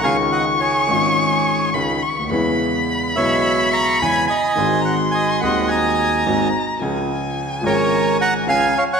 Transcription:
<<
  \new Staff \with { instrumentName = "Violin" } { \time 4/4 \key cis \mixolydian \tempo 4 = 106 cis'''2. b''8 cis'''8 | b''1 | bis''2 ais''2 | gis''1 | }
  \new Staff \with { instrumentName = "Bandoneon" } { \time 4/4 \key cis \mixolydian <eis'' gis''>8 <dis'' fis''>8 <gis' cis''>2 r4 | r4. <cis'' e''>4 <ais'' cis'''>8 <gis'' b''>8 <dis'' gis''>8~ | <dis'' gis''>8 <fis'' ais''>8 <dis'' gis''>8 <dis'' fis''>8 <dis'' gis''>4. r8 | r4. <ais' cis''>4 <fis'' ais''>8 <eis'' gis''>8 <cis'' eis''>16 <cis'' fis''>16 | }
  \new Staff \with { instrumentName = "Grand piano" } { \clef bass \time 4/4 \key cis \mixolydian <cis, cis dis gis cis' eis'>4. <gis,, gis, dis gis cis' eis'>4. <cis, cis dis gis cis' eis'>8 r32 cis,32 d,32 dis,32 | <e, cis e gis b e'>4. <b,, b, cis gis b e'>4. <e, cis e gis b e'>8 r8 | <gis,, gis, dis gis bis fis'>4. <dis,, dis, dis gis bis fis'>4. <gis,, gis, dis gis bis fis'>8 r8 | <cis, cis eis gis cis' gis'>4. <gis,, gis, eis gis cis' gis'>4. <cis, cis eis gis cis' gis'>8 r8 | }
>>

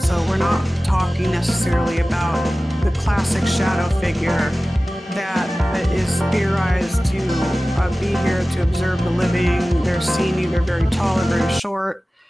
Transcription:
<<
  \new Staff \with { instrumentName = "Tine electric piano" } { \time 4/4 \key g \minor \tempo 4 = 124 r8. <c' f' g' c''>16 r2 r8 <c' f' g' c''>16 r16 | r8. <c' f' g' c''>16 r2 r8 <c' f' g' c''>16 r16 | r8. <d' f' g' bes'>16 r2 r8 <d' f' g' bes'>16 r16 | r8. <d' f' g' bes'>16 r2 r16 <d' f' g' bes'>16 r8 |
r8. <c' f' g' c''>16 r2 r8 <c' f' g' c''>16 r16 | r8. <c' f' g' c''>16 r2 r8 <c' f' g' c''>16 r16 | }
  \new Staff \with { instrumentName = "String section" } { \time 4/4 \key g \minor << { <f g'>1~ | <f g'>1~ | <f g'>1~ | <f g'>1~ |
<f g'>1~ | <f g'>1 | } \\ { c'1~ | c'1 | bes1~ | bes1 |
c'1~ | c'1 | } >> }
  \new Staff \with { instrumentName = "Tonewheel organ" } { \clef bass \time 4/4 \key g \minor f16 f16 r16 f16 ees'16 r8. f16 r16 f16 r16 bes16 c'16 c'16 r16 | f16 r16 bes16 ees16 r8. f16 r16 a16 r8 bes4 | g16 g16 r16 g16 f'16 r8. g16 r16 g16 r16 c'16 d'16 d'16 r16 | g16 r16 c'16 f16 r8. g16 r16 bes16 r8 c'4 |
f16 f16 r16 f16 ees'16 r8. f16 r16 f16 r16 bes16 c'16 c'16 r16 | f16 r16 bes16 ees16 r8. f16 r16 a16 r8 bes4 | }
  \new Staff \with { instrumentName = "Picked electric bass" } { \clef bass \time 4/4 \key g \minor f,,2~ f,,8 bes,,4~ bes,,16 r16 | r16 f,,16 ees,4~ ees,16 r16 f,,2 | r16 g,,16 f,,4~ f,,16 r2 r16 | r16 g,,16 f,,4~ f,,16 r8. c,4. |
f,,2~ f,,8 bes,,4~ bes,,16 r16 | r16 f,,16 ees,4~ ees,16 r16 f,,2 | }
  \new DrumStaff \with { instrumentName = "Drums" } \drummode { \time 4/4 <cymc bd cymr>16 sn16 <cymr sn>16 sn16 <cymr sn>16 sn16 cymr16 bd16 cymr8 cymr8 <cymr sn>16 sn16 <bd cymr>16 sn16 | <bd cymr>16 sn16 cymr16 sn16 <cymr sn>8 cymr16 bd16 cymr16 bd16 <cymr sn>16 <cymr sn>16 <cymr sn>32 <cymr sn>32 <cymr sn>32 <cymr sn>32 <cymr sn>16 sn16 | <bd cymr>16 sn16 <cymr sn>16 sn16 <cymr sn>16 sn16 cymr16 bd16 cymr8 cymr8 <cymr sn>16 sn16 <bd cymr>16 sn16 | <bd cymr>16 sn8. <cymr sn>8 cymr16 bd16 <cymr sn>16 bd16 <bd cymr>16 sn16 hho16 sn16 <cymr sn>16 sn16 |
<bd cymr>16 sn16 <cymr sn>16 sn16 <cymr sn>16 sn16 cymr16 bd16 cymr8 cymr8 <cymr sn>16 sn16 <bd cymr>16 sn16 | <bd cymr>16 sn16 cymr16 sn16 <cymr sn>8 cymr16 bd16 cymr16 bd16 <cymr sn>16 <cymr sn>16 <cymr sn>32 <cymr sn>32 <cymr sn>32 <cymr sn>32 <cymr sn>16 sn16 | }
>>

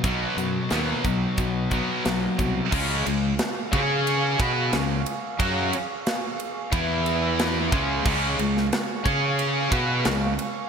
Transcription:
<<
  \new Staff \with { instrumentName = "Analog synth pad" } { \time 4/4 \key ces \lydian \tempo 4 = 90 r1 | <aes' f'' des'''>1~ | <aes' f'' des'''>2 <b' e'' e'''>4. <aes' f'' des'''>8~ | <aes' f'' des'''>1 | }
  \new Staff \with { instrumentName = "Distorted electric guitar" } { \time 4/4 \key ces \lydian <ces ges ces'>1 | <des aes des'>8 <des aes>8 r8 <des' aes' des''>4 <ces' ges' ces''>8 <des aes>8 r8 | <ges des' ges'>8 r4. <e b e'>4. <des aes des'>8 | <des aes des'>8 <des aes>8 r8 <des' aes' des''>4 <ces' ges' ces''>8 <des aes>8 r8 | }
  \new Staff \with { instrumentName = "Distorted electric guitar" } { \clef bass \time 4/4 \key ces \lydian <ces ges ces'>8 <ces ges>8 <ces ges ces'>8 <ces ges>8 <ces ges>8 <ces ges ces'>8 <ces ges>8 <ces ges>8 | <des aes des'>8 <des aes>8 r8 <des' aes' des''>4 <ces' ges' ces''>8 <des aes>8 r8 | <ges des' ges'>8 r4. <e b e'>4. <des aes des'>8 | <des aes des'>8 <des aes>8 r8 <des' aes' des''>4 <ces' ges' ces''>8 <des aes>8 r8 | }
  \new Staff \with { instrumentName = "Distorted electric guitar" } { \clef bass \time 4/4 \key ces \lydian <ces ges ces'>8 <ces ges>8 <ces ges ces'>8 <ces ges>8 <ces ges>8 <ces ges ces'>8 <ces ges>8 <ces ges>8 | <des aes des'>8 <des aes>8 r8 <des' aes' des''>4 <ces' ges' ces''>8 <des aes>8 r8 | <ges des' ges'>8 r4. <e b e'>4. <des aes des'>8 | <des aes des'>8 <des aes>8 r8 <des' aes' des''>4 <ces' ges' ces''>8 <des aes>8 r8 | }
  \new Staff \with { instrumentName = "Fingered electric bass" } { \clef bass \time 4/4 \key ces \lydian ces,8 ges,8 ees,8 ces,8 ces,4 ces,8 c,8 | des,8 des,8 r8 des4 ces8 des,8 r8 | ges,8 r4. e,4. des,8 | des,8 des,8 r8 des4 ces8 des,8 r8 | }
  \new DrumStaff \with { instrumentName = "Drums" } \drummode { \time 4/4 <hh bd>8 hh8 <hh sn>8 <hh bd>8 <hh bd>8 <hh bd>8 <hh sn>8 <hh bd>8 | <cymc bd>8 cymr8 <cymr sn>8 <bd cymr>8 cymr8 <bd cymr>8 <cymr sn>8 cymr8 | <bd cymr>8 cymr8 <cymr sn>8 cymr8 <bd cymr>8 cymr8 <cymr sn>8 <bd cymr>8 | <cymc bd>8 cymr16 sn16 <cymr sn>8 <bd cymr>8 cymr8 <bd cymr>8 <cymr sn>8 cymr8 | }
>>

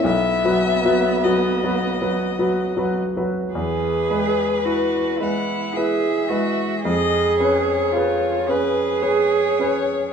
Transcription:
<<
  \new Staff \with { instrumentName = "Violin" } { \time 3/4 \key e \major \tempo 4 = 54 e''4 dis''4. r8 | b'4. fis''8 e''4 | dis''8 cis''4 b'8 cis''4 | }
  \new Staff \with { instrumentName = "Cello" } { \time 3/4 \key e \major b2~ b8 r8 | gis'4 fis'8 e'8 gis'8 fis'8 | gis'4 eis'8 gis'4. | }
  \new Staff \with { instrumentName = "Grand piano" } { \time 3/4 \key e \major \tuplet 3/2 { b,,8 <fis fis' b'>8 <fis fis' b'>8 <fis fis' b'>8 <fis fis' b'>8 <fis fis' b'>8 <fis fis' b'>8 <fis fis' b'>8 <fis fis' b'>8 } | e,8 <gis b'>8 <e' b'>8 <gis b'>8 <e' b'>8 <gis b'>8 | eis,8 <cis' b'>8 <gis' b'>8 <cis' b'>8 <gis' b'>8 <cis' b'>8 | }
>>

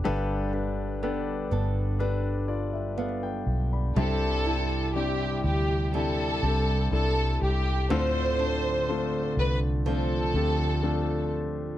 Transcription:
<<
  \new Staff \with { instrumentName = "Violin section" } { \time 4/4 \key c \major \tempo 4 = 61 r1 | a'4 g'8 g'8 a'4 a'8 g'8 | c''4. b'8 a'4. r8 | }
  \new Staff \with { instrumentName = "Grand piano" } { \time 4/4 \key c \major << { r2 r8 <f' d''>16 <g' e''>16 <a' f''>16 <b' g''>8 <d'' b''>16~ | <d'' b''>16 r2. r8. | r1 | } \\ { <d' g' a' b'>8 <d' g' a' b'>8 <d' g' a' b'>4 <d' g' a' b'>4 r4 | <g c' d' e' g'>4 <g c' d' e' g'>4 <g c' d' e' g'>8 <g c' d' e' g'>8 <g c' d' e' a'>4 | <a c' d' f' a'>4 <a c' d' f' a'>4 <a c' d' f' c''>8 <a c' d' f' g'>8 <a c' d' f' a'>4 | } >> }
  \new Staff \with { instrumentName = "Grand piano" } { \clef bass \time 4/4 \key c \major <g, d>4. r2 r8 | g,4. r2 r8 | a,4. r2 r8 | }
  \new Staff \with { instrumentName = "Nylon-string guitar" } { \time 4/4 \key c \major g,4 b8 <b d' a'>8 d'4 b4 | c8 e'4. g2 | d8 d'4. f2 | }
  \new Staff \with { instrumentName = "Fingered electric bass" } { \clef bass \time 4/4 \key c \major g,,4. g,,2 b,,8 | c,4. d,4 c,8 c,8 c,8 | d,4. c,4 d,4. | }
>>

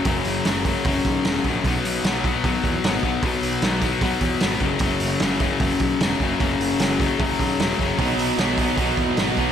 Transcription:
<<
  \new Staff \with { instrumentName = "Distorted electric guitar" } { \clef bass \time 4/4 \key b \major \tempo 4 = 151 r1 | r1 | r1 | r1 |
r1 | <b, fis b dis'>4 <b, fis b dis'>8 <b, fis b dis'>8 <b, fis b dis'>4 <b, fis b dis'>8 <b, fis b dis'>8 | }
  \new Staff \with { instrumentName = "Distorted electric guitar" } { \clef bass \time 4/4 \key b \major <fis, cis fis>4 <fis, cis fis>8 <fis, cis fis>8 <fis, cis fis>4 <fis, cis fis>8 <fis, cis fis>8 | <b, fis b>4 <b, fis b>8 <b, fis b>8 <b, fis b>4 <b, fis b>8 <b, fis b>8 | <b, fis b>4 <b, fis b>8 <b, fis b>8 <b, fis b>4 <b, fis b>8 <fis, cis fis>8 | <fis, cis fis>4 <fis, cis fis>8 <fis, cis fis>8 <fis, cis fis>4 <fis, cis fis>8 <fis, cis fis>8 |
<fis, cis fis>4 <fis, cis fis>8 <fis, cis fis>8 <fis, cis fis>4 <fis, cis fis>8 <fis, cis fis>8 | <b, fis b>4 <b, fis b>8 <b, fis b>8 <b, fis b>4 <b, fis b>8 <b, fis b>8 | }
  \new Staff \with { instrumentName = "Picked electric bass" } { \clef bass \time 4/4 \key b \major fis,,8 fis,,8 fis,,4 fis,,8 b,,8 e,,8 ais,,8 | b,,8 b,,8 b,,4 b,,8 e,8 gis,,8 b,,8 | b,,8 b,,8 b,,4 b,,8 e,8 gis,,8 fis,,8 | fis,,8 fis,,8 fis,,4 fis,,8 b,,8 e,,8 fis,,8 |
fis,,8 fis,,8 fis,,4 fis,,8 b,,8 e,,8 fis,,8 | b,,8 b,,8 b,,4 b,,8 e,8 gis,,8 b,,8 | }
  \new DrumStaff \with { instrumentName = "Drums" } \drummode { \time 4/4 <hho bd>8 hho8 <hho sn>8 <hho bd>8 <hho bd>8 <hho bd>8 <hho sn>8 <hho bd>8 | <hho bd>8 hho8 <hho sn>8 <hho bd>8 <hho bd>8 <hho bd>8 <hho sn>8 <hho bd>8 | <hho bd>8 hho8 <hho sn>8 <hho bd>8 <hho bd>8 <hho bd>8 <hho sn>8 <hho bd>8 | <hho bd>8 hho8 <hho sn>8 <hho bd>8 <hho bd>8 <hho bd>8 <hho sn>8 <hho bd>8 |
<hho bd>8 hho8 <hho sn>8 <hho bd>8 <hho bd>8 <hho bd>8 <hho sn>8 <hho bd>8 | <hho bd>8 hho8 <hho sn>8 <hho bd>8 <hho bd>8 <hho bd>8 <hho sn>8 <hho bd>8 | }
>>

